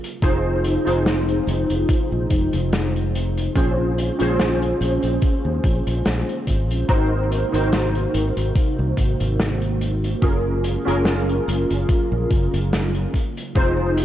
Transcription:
Already playing: C3 F3 G#3 D#4
0.04 closed hi-hat
0.22 F1 D#4 F4 G#4 C5, kick, closed hi-hat
0.64 closed hi-hat
0.85 F1 D#4 F4 G#4 C5, closed hi-hat
1.06 snare, closed hi-hat
1.29 closed hi-hat
1.47 F1, closed hi-hat
1.70 F1, closed hi-hat
1.89 kick, closed hi-hat
2.12 A#1
2.30 F1, kick, closed hi-hat
2.53 F1, closed hi-hat
2.73 snare, closed hi-hat
2.96 closed hi-hat
3.15 closed hi-hat
3.37 closed hi-hat
3.55 A#1 A#3 C#4 F4 G#4 C5, kick, closed hi-hat
3.98 closed hi-hat
4.19 A#1 C#4 F4 G#4 C5, closed hi-hat
4.40 snare, closed hi-hat
4.62 closed hi-hat
4.81 A#1, closed hi-hat
5.03 A#1, closed hi-hat
5.22 kick, closed hi-hat
5.45 D#2
5.64 A#1, kick, closed hi-hat
5.87 A#1, closed hi-hat
6.05 A#1, snare, closed hi-hat
6.29 closed hi-hat
6.47 G#1, kick, closed hi-hat
6.70 A#1, closed hi-hat
6.88 G#1 C3 D#4 F#4 A#4 C5, kick, closed hi-hat
7.32 closed hi-hat
7.52 G#1 D#4 F#4 A#4 C5, closed hi-hat
7.72 snare, closed hi-hat
7.95 closed hi-hat
8.14 G#1, closed hi-hat
8.37 G#1, closed hi-hat
8.56 kick, closed hi-hat
8.79 C2
8.97 G#1, kick, closed hi-hat
9.20 G#1, closed hi-hat
9.40 snare, closed hi-hat
9.62 closed hi-hat
9.81 closed hi-hat
10.04 closed hi-hat
10.22 F#1 C#3 F#3 C#4 F4 G#4 A#4, kick, closed hi-hat
10.64 closed hi-hat
10.85 F#1 C#4 F4 G#4 A#4, closed hi-hat
11.05 snare, closed hi-hat
11.29 closed hi-hat
11.48 F#1, closed hi-hat
11.70 F#1, closed hi-hat
11.89 kick, closed hi-hat
12.12 A#1
12.31 F#1, kick, closed hi-hat
12.54 F#1, closed hi-hat
12.73 snare, closed hi-hat
12.95 closed hi-hat
13.14 F3 G#3 D#4, kick, closed hi-hat
13.37 closed hi-hat
13.55 F1 D#4 F4 G#4 C5, kick, closed hi-hat
13.97 closed hi-hat

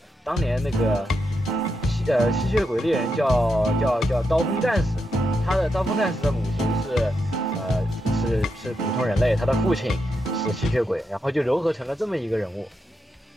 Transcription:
0.37 A1, kick, closed hi-hat, low conga
0.57 A2 E3, closed hi-hat
0.73 A1 A3 C4 E4 A4, closed hi-hat
0.95 closed hi-hat
1.10 G1, kick, cross-stick, closed hi-hat, high conga
1.31 A2 E3, closed hi-hat
1.45 A3 C4 E4 A4, closed hi-hat, high conga
1.67 A2 E3, muted clean electric guitar stroke, closed hi-hat, high conga
1.83 A1, kick, closed hi-hat, low conga
2.04 A2 E3, closed hi-hat
2.19 A1 A3 C4 E4 A4, closed hi-hat, low conga
2.40 B1 A2 E3, closed hi-hat
2.57 kick, cross-stick, closed hi-hat
2.77 A2 E3, cross-stick, closed hi-hat
2.92 A3 C4 E4 A4, open hi-hat, high conga
3.14 A2 E3, closed hi-hat, high conga
3.30 A1, kick, closed hi-hat, low conga
3.50 A2 E3, closed hi-hat
3.65 A1 A3 C4 E4 A4, closed hi-hat
3.87 closed hi-hat
4.02 B1, kick, cross-stick, closed hi-hat, high conga
4.24 A2 E3, closed hi-hat
4.38 A3 C4 E4 A4, closed hi-hat, high conga
4.61 A2 E3, closed hi-hat, high conga
4.76 A1, kick, closed hi-hat, low conga
4.97 A2 E3, closed hi-hat
5.12 G1 A3 C4 E4 A4, closed hi-hat, low conga
5.33 A1 A2 E3, closed hi-hat
5.50 B1, kick, cross-stick, closed hi-hat
5.69 A2 E3, closed hi-hat
5.86 A3 C4 E4 A4, open hi-hat, high conga
6.06 A2 E3, closed hi-hat, high conga
6.24 A1, kick, closed hi-hat, low conga
6.44 A2 E3, closed hi-hat
6.59 A1 A3 C4 E4 A4, closed hi-hat
6.82 closed hi-hat
6.96 G1, kick, cross-stick, closed hi-hat, high conga
7.17 A2 E3, closed hi-hat
7.32 A3 C4 E4 A4, closed hi-hat, high conga
7.53 A2 E3, muted clean electric guitar stroke, closed hi-hat, high conga
7.69 A1, kick, closed hi-hat, low conga
7.90 A2 E3, closed hi-hat
8.05 A1 A3 C4 E4 A4, closed hi-hat, low conga
8.26 B1 A2 E3, closed hi-hat
8.43 kick, cross-stick, closed hi-hat
8.63 A2 E3, closed hi-hat
8.78 A3 C4 E4 A4, open hi-hat, high conga
9.00 A2 E3, closed hi-hat, high conga
9.16 A1, kick, closed hi-hat, low conga
9.36 A2 E3, closed hi-hat
9.51 A1 A3 C4 E4 A4, closed hi-hat
9.75 closed hi-hat
9.90 B1, kick, cross-stick, closed hi-hat, high conga
10.10 A2 E3, closed hi-hat
10.25 A3 C4 E4 A4, closed hi-hat, high conga
10.46 A2 E3, muted clean electric guitar stroke, closed hi-hat, high conga
10.62 A1, kick, snare, high conga, low conga

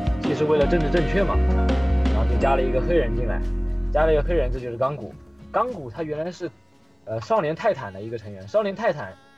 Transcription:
Already playing: F#3 A#3 C#4 D#4 C5 F5
0.07 kick
0.24 F#4, snare, ride
0.56 F#3 A#3
0.61 F1 C#4, ride
0.66 F5
0.80 ride
0.97 A#4, ride
1.33 C2 F#4
1.49 F#3 A#3
1.55 C#4 F5
1.69 C5, snare, ride
1.89 C2
2.05 snare, ride
2.34 G#3
2.39 F1 C4 F4
2.44 D#4
2.48 F4

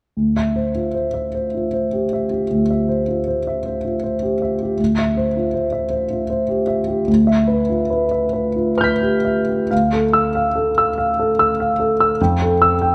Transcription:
0.17 D2
0.36 E5
0.56 C5
0.75 F4
0.94 C5
1.14 E5
1.35 C5
1.54 F4
1.73 C5
1.93 G4
2.13 E5
2.31 G4
2.51 D2
2.70 E5
2.89 C5
3.08 F4
3.28 C5
3.47 E5
3.66 C5
3.85 F4
4.04 C5
4.22 G4
4.42 E5
4.62 G4
4.79 D2
4.99 E5
5.17 C5
5.36 F4
5.54 C5
5.72 E5
5.90 C5
6.10 F4
6.30 C5
6.49 G4
6.67 E5
6.87 G4
7.08 D2
7.27 E5
7.47 B4
7.69 F4
7.90 B4
8.11 E5
8.33 B4
8.56 F4
8.77 B4 F6 G6
8.84 B6
9.02 G4
9.25 E5
9.49 G4
9.71 D2 F5
9.93 A4
10.13 E6
10.35 F5
10.56 A4
10.78 E6
10.98 F5
11.20 A4
11.39 E6
11.60 F5
11.80 A4
12.00 E6
12.21 F2 G5
12.42 A4
12.62 E6
12.82 G5

